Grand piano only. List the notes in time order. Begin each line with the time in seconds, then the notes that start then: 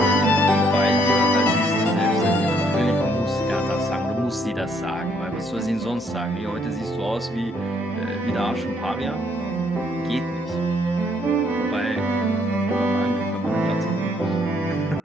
0.00 G2
0.13 D3
0.26 B3
0.37 D4
0.49 G4
0.62 B4
0.73 D5
0.86 G5
0.98 D5
1.10 G4
1.23 D4
1.34 B3
1.47 A2
1.59 E3
1.72 A3
1.85 C4
1.97 E4
2.10 A4
2.22 G2
2.35 D3
2.48 B3
2.61 D4
2.74 G4
2.87 B4
3.00 C2
3.13 G2
3.27 C4
3.39 E4
3.52 G4
3.66 C5
3.79 E5
3.92 G5
4.04 E5
4.17 G4
4.31 E4
4.44 C4
4.57 C2 C4 E4 G4
5.32 C2 C4 G4 A#4
6.07 F2
6.81 C4 F4 A4
7.55 G2 B3 D4 G4
8.29 F2 B3 D4 G4
9.01 E2
9.75 C4 E4 G4
10.49 F2
11.23 C4 D4 A4
11.96 G2
12.70 B3 D4 G4
13.44 A2 A3 C4 E4
14.20 G2 B3 D4 G4
14.96 C2